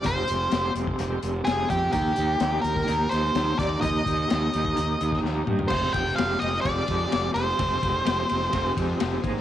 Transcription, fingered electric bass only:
\new Staff \with { instrumentName = "Fingered electric bass" } { \clef bass \time 4/4 \key f \dorian \tempo 4 = 127 f,,8 f,,8 f,,8 f,,8 f,,8 f,,8 f,,8 f,8 | ees,8 ees,8 ees,8 ees,8 ees,8 ees,8 ees,8 ees,8 | ees,8 ees,8 ees,8 ees,8 ees,8 ees,8 ees,8 g,8 | f,,8 f,,8 f,,8 f,,8 f,,8 f,8 f,,8 f,,8 |
f,,8 f,,8 f,,8 f,,8 f,,8 f,8 f,,8 aes,,8 | }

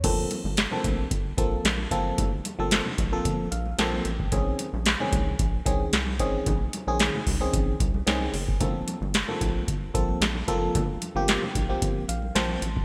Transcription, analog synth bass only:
\new Staff \with { instrumentName = "Analog synth bass" } { \clef bass \time 4/4 \key g \minor \tempo 4 = 112 g,,8 r16 g,,8 r16 bes,,8 g,,8 bes,,8 bes,,8 fis,,8 | g,,8 r16 g,,8 r16 bes,,8 g,,8 bes,,8 bes,,8 a,,8 | bes,,8 r16 bes,,8 r16 c,8 bes,,8 c,8 c,8 a,,8 | bes,,8 r16 bes,,8 r16 c,8 bes,,8 c,8 c,8 fis,,8 |
g,,8 r16 g,,8 r16 bes,,8 g,,8 bes,,8 bes,,8 fis,,8 | g,,8 r16 g,,8 r16 bes,,8 g,,8 bes,,8 bes,,8 a,,8 | }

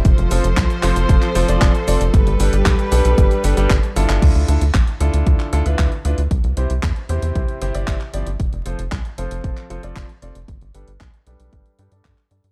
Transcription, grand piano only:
\new Staff \with { instrumentName = "Grand piano" } { \time 4/4 \key d \dorian \tempo 4 = 115 r8 <f c' f' a' c''>16 r8. <f c' f' a' c''>4 <f c' f' a' c''>16 <f c' f' a' d''>8 r16 <c' f' a' d''>16 r16 | r8 <g d' g' a' b'>16 r8. <g d' g' a' b'>4 <g d' g' a' b'>16 <g d' g' a' b'>16 r8 <d d' e' f' a'>8~ | <d d' e' f' a'>8 <d d' e' f' a'>16 r8. <d d' e' f' a'>4 <d d' e' f' a'>16 <d d' e' f' b'>8 r16 <d' e' f' b'>16 r16 | r8 <c c' e' g' c''>16 r8. <c c' e' g' c''>4 <c c' e' g' c''>16 <c c' e' g' d''>8 r16 <f c' e' g' d''>16 r16 |
r8 <f c' f' a' c''>16 r8. <f c' f' a' c''>4 <f c' f' a' c''>16 <f c' f' a' d''>8 r16 <c' f' a' d''>16 r16 | r8 <g d' g' a' b'>16 r8. <g d' g' a' b'>4 <g d' g' a' b'>16 <g d' g' a' d''>8 r16 <g d' g' a' d''>16 r16 | }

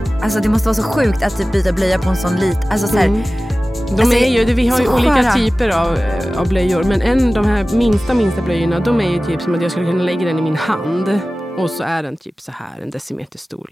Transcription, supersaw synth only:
\new Staff \with { instrumentName = "Supersaw synth" } { \clef bass \time 4/4 \key d \minor \tempo 4 = 122 <cis e e' a'>1~ | <cis e e' a'>1 | <c f g f'>1~ | <c f g f'>1 |
<c f a d'>1~ | <c f a d'>1 | }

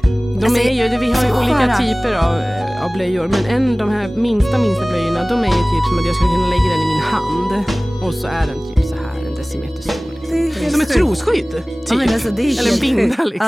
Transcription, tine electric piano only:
\new Staff \with { instrumentName = "Tine electric piano" } { \time 12/8 \key gis \minor \tempo 4. = 55 <b fis' ais'>8 <b fis' ais'>8 <b fis' ais'>8 <b fis' ais'>8 <b fis' ais'>8 <b fis' cis''>8 <b fis' ais'>8 <b fis' ais'>8 <b fis' ais'>8 <b fis' ais'>8 <b fis' ais'>8 <b fis' cis''>8 | <b fis' ais'>8 <b fis' b'>8 <b fis' cis''>8 <b fis' gis'>8 <b fis' ais'>8 <b fis' cis''>8 <b fis' ais'>8 <b fis' gis'>8 <b fis' ais'>8 <b fis' ais'>8 <b fis' ais'>8 <b fis' gis'>8 | <dis' e' b'>8 <dis' e' b'>8 <dis' e' b'>8 <dis' e' b'>8 <dis' e' b'>8 <dis' e' b'>8 <dis' e' b'>8 <dis' e' b'>8 <dis' e' b'>8 <dis' e' cis''>8 <dis' e' fis'>8 <dis' e' ais'>8 | }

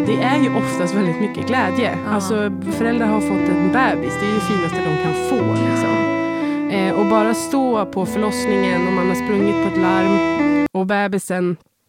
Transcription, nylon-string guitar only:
\new Staff \with { instrumentName = "Nylon-string guitar" } { \clef bass \time 4/4 \key e \minor \tempo 4 = 90 << { <e g c' e'>8 g8 e'4 g4. c'8 | <e g b e'>8 g8 e'8 b8 g4. b8 | b16 cis'16 b8 cis'8 r8 b4. cis'8 | b8 g8 g'8 b8 g4. b8 | } \\ { c4 e4 g,4 e4 | e,4 e4 b,4 e4 | a,4 e4 e,4 e4 | e,4 e4 b,4 e4 | } >> }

